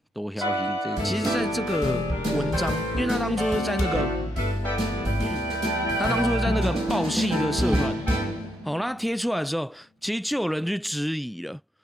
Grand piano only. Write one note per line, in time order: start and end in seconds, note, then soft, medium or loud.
1.24 1.38 A3 medium
1.24 1.38 B3 medium
1.24 1.38 D4 medium
1.24 1.38 E4 medium
2.24 2.49 G#3 soft
2.24 2.49 C4 soft
2.24 2.49 D4 soft
2.24 2.50 G4 soft
2.94 3.07 B3 medium
2.94 3.08 C4 medium
2.94 3.08 E4 medium
2.94 3.08 G4 medium
3.93 4.18 A3 medium
3.93 4.18 C4 medium
3.93 4.19 E4 medium
3.93 4.19 F#4 medium
6.73 6.87 A3 medium
6.73 6.87 B3 medium
6.73 6.87 D4 medium
6.73 6.88 E4 medium
7.30 7.55 A3 soft
7.30 7.56 B3 soft
7.30 7.56 D4 soft
7.30 7.56 E4 medium
7.73 7.90 A3 medium
7.73 7.90 B3 soft
7.73 7.90 D4 soft
7.73 7.90 E4 medium
8.08 8.26 A3 medium
8.08 8.27 B3 medium
8.08 8.27 D4 soft
8.08 8.27 E4 medium